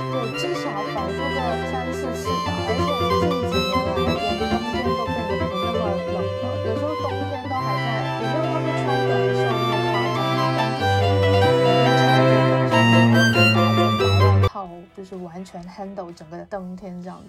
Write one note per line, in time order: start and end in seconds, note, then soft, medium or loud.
0.00 0.35 C3 medium
0.00 0.11 G4 soft
0.00 0.11 E5 soft
0.00 0.14 C6 medium
0.11 0.24 E4 soft
0.11 0.23 C5 soft
0.11 0.25 D6 medium
0.22 0.32 G4 soft
0.22 0.32 E5 soft
0.22 0.33 E6 medium
0.33 0.98 D3 medium
0.33 0.45 D4 soft
0.33 0.46 B4 medium
0.33 0.42 F6 medium
0.43 0.56 F4 medium
0.43 0.56 D5 soft
0.54 0.67 D4 medium
0.54 0.66 B4 medium
0.54 0.63 D6 medium
0.65 0.75 F4 soft
0.65 0.75 D5 soft
0.75 0.88 D4 medium
0.75 0.87 B4 medium
0.75 0.86 C6 medium
0.86 0.97 F4 soft
0.86 0.97 D5 medium
0.86 0.93 D6 medium
0.97 2.25 E2 medium
0.97 1.10 E4 medium
0.97 1.10 C5 medium
0.97 1.05 C6 medium
1.08 1.20 G4 medium
1.08 1.20 E5 medium
1.18 1.31 E4 medium
1.18 1.32 C5 medium
1.18 1.40 B5 medium
1.30 1.40 G4 medium
1.30 1.41 E5 medium
1.39 1.54 E4 medium
1.39 1.53 C5 medium
1.39 1.51 A5 medium
1.49 1.64 G4 medium
1.49 1.64 E5 medium
1.49 1.63 G5 medium
1.61 1.74 E4 medium
1.61 1.74 C5 medium
1.61 1.83 E5 medium
1.73 1.83 G4 medium
1.73 1.83 E5 medium
1.83 1.95 E4 medium
1.83 1.95 C5 medium
1.93 2.06 G4 medium
1.93 2.06 E5 medium
2.04 2.16 E4 medium
2.04 2.16 C5 medium
2.14 2.25 G4 medium
2.14 2.24 E5 medium
2.25 2.29 F2 medium
2.25 2.30 A4 medium
2.25 2.91 D5 medium
2.25 2.47 C6 loud
2.46 2.50 F2 medium
2.46 2.51 D4 medium
2.46 2.67 A5 medium
2.57 2.62 F2 medium
2.57 2.61 F4 medium
2.67 2.72 F2 medium
2.67 2.72 A4 medium
2.67 2.72 B5 medium
2.78 2.82 F2 medium
2.78 2.82 F4 medium
2.78 2.90 C6 medium
2.88 3.54 B4 medium
2.88 3.09 D6 loud
3.00 3.04 F2 medium
3.00 3.04 F4 medium
3.10 3.15 F2 medium
3.10 3.14 G4 medium
3.10 3.18 C6 loud
3.21 3.26 F2 medium
3.21 3.26 F4 medium
3.31 3.39 D6 medium
3.42 3.47 F2 medium
3.42 3.47 F4 medium
3.52 3.58 E2 loud
3.52 3.57 G4 medium
3.52 4.19 C5 medium
3.52 3.73 E6 loud
3.73 3.79 E2 medium
3.73 3.79 C4 medium
3.73 3.81 C6 medium
3.85 3.90 E2 medium
3.85 3.90 E4 medium
3.96 4.00 E2 loud
3.96 4.01 G4 medium
3.96 4.07 D6 loud
4.07 4.12 E2 medium
4.07 4.12 E4 medium
4.07 4.17 E6 loud
4.18 4.84 D5 medium
4.18 4.40 F5 loud
4.29 4.34 D2 medium
4.29 4.34 F4 medium
4.40 4.45 D2 medium
4.40 4.44 A4 medium
4.40 4.62 G5 medium
4.51 4.56 D2 medium
4.51 4.55 F4 medium
4.63 4.74 A5 medium
4.73 4.78 D2 medium
4.73 4.77 F4 medium
4.73 4.85 B5 medium
4.84 4.90 E2 medium
4.84 4.89 G4 medium
4.84 6.89 C5 medium
4.84 5.07 C6 medium
5.07 5.12 E2 medium
5.07 5.11 C4 medium
5.07 5.31 A5 medium
5.18 5.22 E2 soft
5.18 5.22 E4 medium
5.28 5.34 E2 medium
5.28 5.33 G4 medium
5.28 5.43 B5 medium
5.40 5.45 E2 medium
5.40 5.44 E4 soft
5.40 5.52 C6 medium
5.53 5.74 D6 medium
5.62 5.67 F2 medium
5.62 5.66 F4 medium
5.73 5.79 F2 medium
5.73 5.78 A4 medium
5.73 5.82 D5 medium
5.84 5.90 F2 soft
5.84 5.89 F4 medium
5.98 6.02 E5 medium
6.07 6.13 F2 soft
6.07 6.12 F4 medium
6.07 6.19 F5 medium
6.18 6.25 G2 medium
6.18 6.23 G4 medium
6.18 6.87 D5 medium
6.42 6.46 G2 soft
6.42 6.47 B3 soft
6.53 6.58 G2 soft
6.53 6.58 D4 soft
6.64 6.69 G2 medium
6.64 6.69 G4 medium
6.76 6.81 G2 soft
6.76 6.80 D4 soft
6.88 7.35 B4 medium
6.88 7.12 C6 medium
6.99 7.04 G2 soft
6.99 7.03 D4 soft
7.10 7.15 G2 medium
7.10 7.15 G4 medium
7.10 7.36 G5 medium
7.21 7.26 G2 soft
7.21 7.26 D4 soft
7.34 7.46 A5 medium
7.44 7.49 G2 soft
7.44 7.48 D4 soft
7.44 7.58 B5 medium
7.54 8.17 C3 medium
7.54 8.87 E4 medium
7.54 8.22 G4 medium
7.54 7.79 C6 medium
7.77 7.99 B5 medium
8.01 8.22 A5 medium
8.21 8.87 C3 medium
8.21 8.88 A4 medium
8.21 8.31 G5 loud
8.43 8.51 F5 medium
8.66 8.78 E5 medium
8.77 8.87 F5 medium
8.85 10.17 B2 medium
8.85 9.52 G4 medium
8.85 9.50 B4 medium
8.85 9.07 G5 loud
9.08 9.29 F5 medium
9.29 9.52 G5 medium
9.50 10.14 F4 medium
9.50 10.19 A4 medium
9.50 9.74 D6 loud
9.72 9.95 A5 loud
9.94 10.07 B5 medium
10.06 10.17 C6 loud
10.15 10.80 C3 medium
10.15 10.79 E4 medium
10.15 10.82 G4 medium
10.15 10.37 D6 loud
10.38 10.46 C6 loud
10.58 10.66 A5 loud
10.80 11.46 G2 medium
10.80 11.45 D4 medium
10.80 12.08 B4 loud
10.80 11.01 G5 loud
11.02 11.10 F5 loud
11.22 11.27 E5 loud
11.33 11.37 F5 loud
11.41 12.71 C3 loud
11.41 12.07 E4 medium
11.41 11.49 G5 loud
11.64 11.88 F5 loud
11.86 12.07 G5 loud
12.07 12.70 E4 medium
12.07 12.70 C5 medium
12.07 12.16 G5 loud
12.71 13.28 A#2 loud
12.71 12.79 E4 medium
12.71 12.79 C5 medium
12.71 13.11 A#5 loud
12.92 13.00 E4 medium
12.92 13.02 C5 medium
13.13 13.21 E4 medium
13.13 13.22 C5 medium
13.13 13.35 G6 loud
13.34 13.91 A2 loud
13.34 13.42 F4 medium
13.34 13.43 C5 medium
13.34 13.56 F6 loud
13.55 13.63 F4 medium
13.55 13.66 C5 medium
13.55 14.02 D6 loud
13.77 13.85 F4 medium
13.77 13.86 C5 medium
13.98 14.48 G2 loud
13.98 14.06 G4 medium
13.98 14.08 B4 medium
13.98 14.20 E6 loud
14.20 14.28 G4 medium
14.20 14.30 B4 medium
14.20 14.28 C6 loud
14.41 14.48 G4 medium
14.41 14.48 B4 medium
14.41 14.48 D6 loud